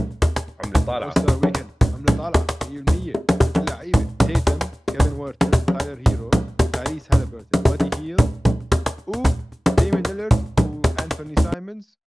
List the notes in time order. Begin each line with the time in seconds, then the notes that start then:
0.11 cajon slap
0.22 cajon bass, cajon slap, high bongo
0.36 cajon slap
0.48 cajon slap
0.63 cajon slap
0.75 cajon bass, low conga
0.89 cajon slap
1.02 cajon slap
1.16 cajon slap, low bongo
1.28 cajon bass, high bongo
1.43 low bongo
1.55 cajon slap
1.69 cajon slap
1.81 cajon bass, low conga
1.96 cajon slap
2.08 cajon slap, low bongo, low conga
2.23 cajon slap
2.34 cajon bass, cajon slap, high bongo
2.49 cajon slap
2.61 cajon slap
2.76 cajon slap
2.87 cajon bass, low conga
3.02 cajon slap
3.15 cajon slap, high bongo
3.29 cajon slap, low bongo
3.40 cajon bass, high bongo
3.55 cajon slap, low bongo
3.67 cajon slap
3.81 cajon slap
3.94 cajon bass, low conga
4.09 cajon slap
4.20 cajon slap, low bongo, low conga
4.35 cajon bass
4.47 cajon bass, cajon slap, high bongo
4.61 cajon slap
4.73 cajon slap
4.88 cajon slap, high bongo
5.00 cajon bass, low conga
5.14 cajon slap
5.27 cajon slap
5.41 cajon slap, low bongo
5.53 cajon bass, high bongo
5.68 low bongo
5.80 cajon slap
5.94 cajon slap
6.06 cajon bass, low conga
6.21 cajon slap
6.33 cajon slap, low bongo, low conga
6.48 cajon slap
6.59 cajon bass, cajon slap, high bongo
6.74 cajon slap
6.85 cajon slap
7.01 cajon slap
7.12 cajon bass, low conga
7.26 cajon slap
7.39 cajon slap
7.54 cajon slap, low bongo
7.65 cajon bass, high bongo
7.80 cajon slap, low bongo
7.92 cajon slap
8.06 cajon slap
8.18 cajon bass, low conga
8.33 cajon slap
8.45 cajon slap, low bongo, low conga
8.60 cajon slap
8.72 cajon bass, cajon slap, high bongo
8.86 cajon slap
8.98 cajon slap
9.14 cajon slap
9.24 cajon bass, low conga
9.39 cajon slap
9.52 cajon slap
9.66 cajon slap, low bongo
9.78 cajon bass, high bongo
9.93 cajon slap, low bongo
10.05 cajon slap
10.19 cajon slap
10.31 cajon bass, low conga
10.46 cajon slap
10.57 cajon slap, low bongo, low conga
10.73 cajon slap
10.84 cajon bass, cajon slap, high bongo
10.98 cajon slap
11.10 cajon slap
11.26 cajon slap
11.37 cajon bass, low conga